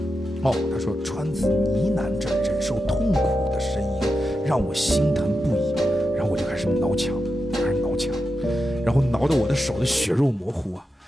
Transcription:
0.00 1.35 D#2 medium
0.00 1.33 G3 soft
0.00 1.36 A#3 soft
0.00 0.55 C#4 soft
0.00 1.40 F4 soft
0.00 0.54 G4 soft
0.00 0.20 C#5 medium
0.52 1.36 G4 soft
0.52 1.42 A#4 medium
0.52 snare soft
0.52 hi-hat pedal medium
0.56 1.37 C#4 soft
1.34 4.88 G3 soft
1.34 4.90 A#3 soft
1.38 2.81 G#1 medium
1.38 4.86 C4 soft
1.38 brush sweep soft
1.43 3.13 D#4 soft
1.43 3.13 G4 medium
1.43 2.24 C5 medium
1.43 2.30 D5 soft
2.26 snare soft
2.26 hi-hat pedal soft
2.31 2.88 D5 medium
2.85 3.11 G1 medium
2.85 3.13 D#5 medium
3.13 4.27 C2 medium
3.13 4.02 A#4 medium
3.13 4.87 C5 medium
3.13 4.05 G5 medium
3.13 brush sweep soft
3.13 snare soft
4.01 4.86 D4 soft
4.01 4.87 G4 soft
4.01 4.93 A#4 medium
4.01 snare soft
4.01 hi-hat pedal soft
4.30 4.58 G2 soft
4.59 4.87 A2 medium
4.87 5.73 D2 medium
4.87 6.58 F3 soft
4.87 6.62 G#3 soft
4.87 6.65 C4 soft
4.87 6.65 D4 soft
4.87 brush sweep soft
4.87 snare soft
4.91 5.78 F4 medium
4.91 5.79 G#4 medium
4.91 5.46 D5 medium
5.52 5.80 C5 medium
5.77 6.62 F#1 medium
5.77 6.63 F4 soft
5.77 6.63 G#4 soft
5.77 6.70 D5 medium
5.77 snare soft
5.77 hi-hat pedal soft
6.37 snare soft
6.59 8.39 F3 soft
6.63 8.38 G1 medium
6.63 8.41 G#3 soft
6.63 8.43 B3 soft
6.63 7.57 F4 soft
6.63 7.57 B4 medium
6.63 brush sweep soft
6.68 7.57 D4 soft
7.53 snare soft
7.53 hi-hat pedal soft
7.58 8.41 D4 soft
7.58 8.41 F4 soft
7.58 8.47 B4 medium
8.12 snare soft
8.42 10.05 C2 medium
8.42 10.05 D#3 soft
8.42 10.05 F3 soft
8.42 10.05 A#3 soft
8.42 10.05 F4 soft
8.42 10.05 D5 soft
8.42 brush sweep soft
8.46 9.95 A#4 medium
9.31 9.85 C5 medium
9.31 snare soft
9.31 hi-hat pedal soft
9.84 9.92 G#4 soft
9.90 snare soft
9.96 10.05 D4 soft
9.96 10.05 D#4 soft
9.96 10.05 A#4 soft

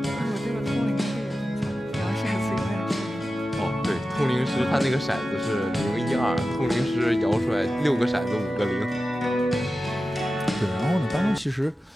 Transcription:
0.00 1.91 C#3 medium
0.00 1.94 C#3 medium
0.00 0.34 G#3 medium
0.00 1.91 G#3 medium
0.00 0.65 C#4 soft
0.00 1.91 E4 soft
0.04 1.29 G#4 medium
0.04 1.93 B4 medium
0.04 kick medium
0.04 closed hi-hat medium
0.35 0.96 G#3 soft
0.35 closed hi-hat soft
0.66 1.62 C#4 soft
0.66 kick medium
0.66 closed hi-hat medium
0.97 2.00 G#3 soft
0.97 snare medium
0.97 closed hi-hat medium
1.30 1.94 G#4 soft
1.30 closed hi-hat soft
1.62 2.58 C#4 soft
1.62 kick medium
1.62 closed hi-hat soft
1.93 2.54 A1 medium
1.93 3.84 A2 medium
1.93 2.88 E4 soft
1.93 5.69 A4 medium
1.93 5.69 C#5 medium
1.93 3.82 E5 soft
1.93 5.69 C#6 medium
1.93 kick medium
1.93 crash medium
2.25 3.53 A3 soft
2.25 closed hi-hat soft
2.58 3.49 A1 medium
2.58 3.20 C#4 medium
2.58 kick medium
2.58 closed hi-hat soft
2.90 3.84 E4 medium
2.90 snare loud
2.90 closed hi-hat medium
3.20 3.90 C#4 soft
3.20 closed hi-hat soft
3.52 3.82 C#2 medium
3.52 3.91 A3 soft
3.52 kick medium
3.52 closed hi-hat medium
3.84 4.44 F#1 medium
3.84 5.74 F#3 medium
3.84 4.78 F#4 medium
3.84 5.73 F#5 medium
3.84 kick medium
3.84 closed hi-hat medium
4.15 5.42 A3 medium
4.15 closed hi-hat soft
4.46 5.39 F#1 medium
4.46 5.09 C#4 medium
4.46 closed hi-hat medium
4.79 5.74 F#4 medium
4.79 snare loud
4.79 closed hi-hat medium
5.11 5.80 C#4 medium
5.11 closed hi-hat soft
5.43 5.73 B1 medium
5.43 5.81 A3 soft
5.43 closed hi-hat medium
5.73 6.33 E1 medium
5.73 7.64 E3 medium
5.73 7.61 G#4 medium
5.73 6.68 G#4 medium
5.73 9.49 B4 medium
5.73 7.61 E5 medium
5.73 9.49 B5 medium
5.73 kick loud
5.73 closed hi-hat loud
6.07 7.31 B3 medium
6.07 closed hi-hat soft
6.38 7.28 E1 medium
6.38 6.99 E4 medium
6.38 kick medium
6.38 closed hi-hat medium
6.69 7.64 G#4 medium
6.69 snare loud
6.69 closed hi-hat medium
7.01 7.70 E4 medium
7.01 closed hi-hat soft
7.32 7.62 F#1 medium
7.32 7.70 B3 medium
7.32 kick medium
7.32 closed hi-hat medium
7.64 9.53 B2 medium
7.64 9.51 F#4 medium
7.64 8.58 F#4 medium
7.64 9.51 D5 medium
7.95 9.20 B3 medium
8.27 8.90 D4 medium
8.59 10.16 F#4 medium
8.91 9.60 D4 medium
9.21 9.59 B3 medium
9.51 10.43 F#1 medium
9.51 11.38 F#3 medium
9.51 11.38 F#4 medium
9.51 11.38 A4 medium
9.51 11.38 C#5 medium
9.51 11.38 A5 medium
9.51 kick loud
9.51 crash medium
9.84 11.38 A3 medium
9.84 ride soft
10.16 10.79 F#4 medium
10.16 ride medium
10.48 11.07 A1 medium
10.48 11.11 C#4 medium
10.48 snare loud
10.48 ride medium
10.79 11.38 F#4 medium
10.79 ride soft
11.10 11.38 C#2 medium
11.10 11.38 C#4 medium
11.10 ride medium

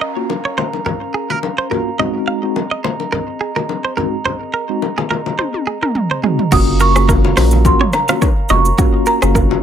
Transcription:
0.00 1.95 C#4 medium
0.00 1.95 A#4 medium
0.00 0.11 D#5 medium
0.00 1.95 F5 medium
0.00 6.48 A#5 medium
0.00 downlifter medium
0.16 0.32 A#3 medium
0.16 0.32 C#4 medium
0.16 0.32 F4 medium
0.16 0.32 F#4 medium
0.30 high bongo medium
0.45 0.53 C#5 medium
0.58 0.68 C5 medium
0.58 low bongo medium
0.73 high bongo medium
0.86 0.96 A#4 medium
0.86 low conga medium
1.14 1.30 G#4 medium
1.30 1.38 A#4 medium
1.30 low bongo medium
1.43 high bongo medium
1.58 1.66 C5 medium
1.70 1.88 A#3 medium
1.70 1.88 C#4 medium
1.70 1.88 F4 medium
1.70 1.88 F#4 medium
1.70 1.81 A#4 medium
1.70 low conga medium
1.99 2.39 G#3 medium
1.99 2.39 C4 medium
1.99 6.48 C4 medium
1.99 2.39 D#4 medium
1.99 2.39 F#4 loud
1.99 6.48 G#4 medium
1.99 6.48 D#5 medium
1.99 2.09 D#5 loud
1.99 low conga medium
2.28 2.37 F5 medium
2.42 2.58 G#3 medium
2.42 2.58 C4 medium
2.42 2.58 D#4 medium
2.42 2.58 F#4 medium
2.56 high bongo medium
2.71 2.79 D#5 medium
2.84 2.94 C5 medium
2.84 low bongo medium
3.00 high bongo medium
3.12 3.22 A#4 medium
3.12 low conga medium
3.41 3.51 G#4 medium
3.56 3.64 A#4 medium
3.56 low bongo medium
3.69 high bongo medium
3.85 3.93 C5 medium
3.97 4.15 G#3 medium
3.97 4.15 C4 medium
3.97 4.15 D#4 medium
3.97 4.15 F#4 medium
3.97 4.07 A#4 medium
3.97 low conga medium
4.25 4.35 C5 loud
4.25 low conga medium
4.54 4.64 A#4 medium
4.69 4.84 G#3 medium
4.69 4.85 C4 medium
4.69 4.85 D#4 medium
4.69 4.85 F#4 medium
4.82 high bongo medium
4.98 5.06 G#4 medium
4.98 low bongo medium
5.11 5.20 A#4 medium
5.11 low bongo medium
5.26 high bongo medium
5.26 low bongo medium
5.39 5.49 C5 medium
5.39 high tom medium
5.54 high tom medium
5.67 5.77 G#4 medium
5.83 5.91 A#4 medium
5.83 mid tom medium
5.95 mid tom medium
6.11 6.19 C5 medium
6.23 6.41 G#3 medium
6.23 6.41 C4 medium
6.23 6.41 D#4 medium
6.23 6.41 F#4 medium
6.23 6.34 G#4 medium
6.23 floor tom loud
6.39 floor tom medium
6.52 7.33 F#1 loud
6.52 6.92 A#3 loud
6.52 6.92 C#4 medium
6.52 6.92 F4 medium
6.52 6.62 F#4 loud
6.52 6.92 F#4 loud
6.52 9.63 A#4 medium
6.52 9.63 C#5 medium
6.52 9.63 F5 medium
6.52 9.63 A#5 medium
6.52 6.79 D#6 loud
6.52 kick loud
6.52 crash loud
6.52 low conga medium
6.52 shaker medium
6.80 6.90 A#4 medium
6.80 7.62 C#6 loud
6.80 shaker medium
6.96 7.34 A#3 medium
6.96 7.34 C#4 medium
6.96 7.34 F4 medium
6.96 7.34 F#4 medium
6.96 7.04 G#4 medium
6.96 cross-stick medium
6.96 shaker medium
7.09 7.19 A#4 medium
7.09 kick loud
7.09 high bongo medium
7.09 shaker medium
7.25 low bongo medium
7.37 7.70 A#1 medium
7.37 7.63 A#3 medium
7.37 7.63 C#4 medium
7.37 7.63 F4 medium
7.37 7.63 F#4 medium
7.37 7.47 C5 medium
7.37 cross-stick medium
7.37 open hi-hat medium
7.37 low bongo medium
7.37 shaker medium
7.51 low bongo medium
7.51 shaker medium
7.65 7.83 A#3 loud
7.65 7.83 C#4 medium
7.65 7.83 F4 medium
7.65 7.83 F#4 loud
7.65 7.79 C6 loud
7.65 kick loud
7.65 low conga medium
7.65 shaker medium
7.80 7.89 C#5 medium
7.80 mid tom loud
7.93 8.52 A#5 loud
7.93 cross-stick medium
7.93 high bongo medium
7.93 shaker medium
8.08 8.24 A#3 medium
8.08 8.24 C#4 medium
8.08 8.24 F4 medium
8.08 8.24 F#4 medium
8.08 8.17 F5 medium
8.08 cross-stick loud
8.08 low bongo medium
8.08 shaker medium
8.22 8.32 C#5 medium
8.22 kick loud
8.22 high bongo medium
8.22 shaker medium
8.49 8.72 F1 loud
8.49 8.67 A#3 medium
8.49 8.68 C#4 medium
8.49 8.68 F4 medium
8.49 8.68 F#4 medium
8.49 8.60 D#5 medium
8.49 9.09 C#6 loud
8.49 low conga medium
8.49 shaker medium
8.65 shaker medium
8.78 9.18 A#3 loud
8.78 9.18 C#4 medium
8.78 9.19 F4 medium
8.78 8.88 F#4 medium
8.78 9.19 F#4 loud
8.78 kick loud
8.78 low conga medium
8.78 shaker medium
9.06 9.17 A#4 medium
9.06 9.63 A#5 medium
9.06 shaker medium
9.22 9.54 F#1 medium
9.22 9.60 A#3 medium
9.22 9.60 C#4 medium
9.22 9.60 F4 medium
9.22 9.60 F#4 medium
9.22 9.31 G#4 medium
9.22 cross-stick loud
9.22 shaker medium
9.35 9.45 A#4 medium
9.35 kick loud
9.35 high bongo medium
9.35 shaker medium
9.51 low bongo medium

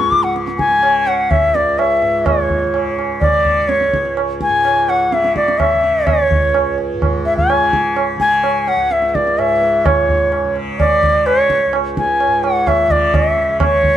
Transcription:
0.00 1.40 C#2 medium
0.00 2.02 G#2 medium
0.00 0.17 C#3 medium
0.00 0.12 C#6 medium
0.00 tabla te medium
0.11 0.25 D6 medium
0.11 tabla ke soft
0.17 0.78 C#3 soft
0.23 0.35 F#5 medium
0.23 tabla te soft
0.36 tabla te medium
0.47 tabla te medium
0.58 1.09 G#5 medium
0.58 tabla ke soft
0.71 tabla te soft
0.78 2.63 C#3 medium
0.83 tabla na medium
1.07 1.32 F#5 medium
1.07 tabla na soft
1.31 1.56 E5 medium
1.31 tabla na medium
1.31 tabla ge medium
1.40 3.87 C#2 medium
1.55 1.80 D5 medium
1.55 tabla te medium
1.79 2.28 E5 medium
1.79 tabla na medium
2.02 4.48 G#2 medium
2.02 tabla te soft
2.26 2.98 C#5 medium
2.26 tabla na medium
2.26 tabla ge medium
2.50 tabla ge medium
2.63 3.26 C#3 medium
2.74 tabla na medium
2.99 tabla na medium
3.21 3.70 D5 medium
3.21 tabla na medium
3.21 tabla ge medium
3.26 5.09 C#3 medium
3.45 tabla ge soft
3.68 4.16 C#5 medium
3.68 tabla te medium
3.81 tabla te medium
3.88 6.31 C#2 medium
3.94 tabla ke soft
4.05 tabla te soft
4.17 tabla na medium
4.41 4.91 G#5 medium
4.41 tabla ke soft
4.49 6.93 G#2 medium
4.65 tabla na medium
4.88 5.15 F#5 medium
4.88 tabla na soft
5.09 5.72 C#3 medium
5.09 tabla te medium
5.13 5.36 E5 medium
5.24 tabla te medium
5.36 5.60 D5 medium
5.36 tabla ke soft
5.48 tabla te medium
5.59 6.08 E5 medium
5.59 tabla na medium
5.59 tabla ge medium
5.72 7.55 C#3 medium
5.84 tabla te soft
6.06 6.78 C#5 medium
6.06 tabla na medium
6.06 tabla ge medium
6.31 8.76 C#2 medium
6.31 tabla ge medium
6.54 tabla na medium
6.78 tabla na soft
6.94 9.38 G#2 medium
7.02 tabla na medium
7.02 tabla ge medium
7.25 7.36 E5 medium
7.25 tabla te soft
7.37 8.04 G#5 medium
7.37 tabla ge medium
7.50 tabla na medium
7.55 8.16 C#3 medium
7.73 tabla ke medium
7.96 tabla na medium
8.16 10.44 C#3 medium
8.16 tabla ke medium
8.21 8.70 G#5 medium
8.44 tabla na medium
8.67 8.93 F#5 medium
8.67 tabla na soft
8.76 11.66 C#2 medium
8.91 9.09 E5 medium
8.91 tabla te medium
9.02 tabla te medium
9.09 9.16 E5 medium
9.15 9.40 D5 medium
9.15 tabla ke medium
9.27 tabla te medium
9.38 9.85 G#2 medium
9.38 9.87 E5 medium
9.38 tabla na medium
9.62 tabla te soft
9.85 12.27 G#2 soft
9.85 10.56 C#5 medium
9.85 tabla na loud
9.85 tabla ge medium
10.09 tabla ge medium
10.32 tabla na medium
10.44 11.06 C#3 medium
10.56 tabla na soft
10.79 11.28 D5 loud
10.79 tabla na medium
10.79 tabla ge medium
11.03 12.88 C#3 medium
11.03 tabla ge medium
11.26 11.73 C#5 medium
11.26 tabla na medium
11.50 tabla ke medium
11.66 13.97 C#2 medium
11.73 tabla na medium
11.97 12.45 G#5 medium
11.97 tabla ke medium
12.20 tabla na medium
12.27 13.97 G#2 medium
12.44 12.69 F#5 medium
12.44 tabla na medium
12.67 12.93 E5 medium
12.67 tabla na medium
12.67 tabla ge medium
12.88 13.49 C#3 medium
12.88 13.16 D5 medium
12.88 tabla ge soft
13.14 13.61 E5 medium
13.14 tabla na medium
13.14 tabla ge medium
13.37 tabla te medium
13.49 13.97 C#3 medium
13.60 13.97 C#5 medium
13.60 tabla na loud
13.60 tabla ge medium
13.84 tabla ge medium

